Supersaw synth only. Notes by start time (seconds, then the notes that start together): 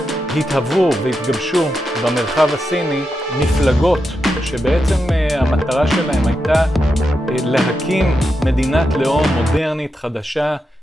0.09 A4 D5
0.71 A4 C5
0.92 A4 D5
1.55 A4 C5
1.76 A4 D5
2.17 A4 D5
2.59 A4 D5
2.80 A4 D5
3.00 A4 D5
3.21 A4 D5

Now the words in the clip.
התהוו והתגבשו במרחב הסיני מפלגות שבעצם אה, המטרה שלהם הייתה להקים מדינת לאום מודרנית חדשה